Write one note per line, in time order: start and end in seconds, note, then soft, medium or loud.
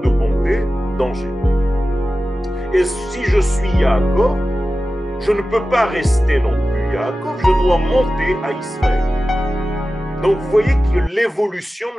0.00 0.22 F#3 medium
0.00 6.47 F4 medium
0.04 1.40 F#1 loud
0.04 6.47 F#3 medium
0.04 0.23 C#4 medium
0.04 0.23 F4 medium
0.04 11.07 G#4 medium
0.04 0.24 G#4 medium
0.04 6.47 A#4 medium
0.04 0.24 A#4 loud
0.28 1.12 F#3 medium
0.28 1.13 C#4 medium
0.28 1.13 F4 medium
0.28 1.13 G#4 medium
0.28 1.14 C#5 medium
1.42 3.24 F#1 loud
1.42 2.77 F#3 medium
1.42 2.77 C#4 medium
1.42 2.78 F4 medium
1.42 2.78 G#4 medium
1.42 2.79 A#4 loud
3.28 3.73 F#1 medium
3.73 6.01 F#1 loud
3.73 3.92 F#3 medium
3.73 3.92 C#4 medium
3.73 3.92 F4 medium
3.73 3.93 G#4 medium
3.73 3.93 C#5 medium
3.98 4.81 F#3 medium
3.98 4.82 C#4 medium
3.98 4.82 F4 medium
3.98 4.83 G#4 medium
3.98 4.83 C#5 loud
5.59 5.83 F#4 medium
5.59 5.83 D#5 medium
5.84 6.05 A#4 medium
5.84 6.04 F#5 medium
6.05 6.94 A#1 loud
6.05 6.29 G#4 medium
6.05 6.29 F5 medium
6.30 6.74 F4 medium
6.30 6.52 C#5 medium
6.50 7.26 A#2 medium
6.50 7.26 A#3 medium
6.50 7.43 A#3 medium
6.50 6.58 C#4 medium
6.50 7.43 D4 medium
6.50 7.27 F#4 medium
6.50 7.27 G#4 medium
6.50 7.28 C#5 loud
6.58 7.30 D4 medium
7.42 8.32 D#1 loud
7.42 7.61 D#3 medium
7.42 11.07 D#3 medium
7.42 11.07 F#3 medium
7.42 7.61 A#3 medium
7.42 11.07 C#4 medium
7.42 11.07 D#4 medium
7.42 7.62 F4 medium
7.42 7.62 F#4 medium
7.42 7.62 G#4 medium
7.42 7.63 C#5 medium
7.42 8.87 A#5 loud
7.67 8.51 D#3 medium
7.67 8.51 A#3 medium
7.67 8.51 F4 medium
7.67 8.52 F#4 medium
7.67 8.52 G#4 medium
7.67 8.52 C#5 medium
8.81 10.63 D#1 loud
8.81 10.15 D#3 medium
8.81 10.16 A#3 medium
8.81 10.16 D#4 medium
8.81 10.16 F#4 medium
8.81 10.17 G#4 medium
8.81 10.17 C#5 medium
8.81 9.25 F#5 medium
9.29 11.07 F#5 medium
10.67 11.07 A#1 loud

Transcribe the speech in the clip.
de bonté, danger. Et si je suis Yaakov, je ne peux pas rester non plus Yaakov, je dois monter à Israël. Donc vous voyez que l'évolution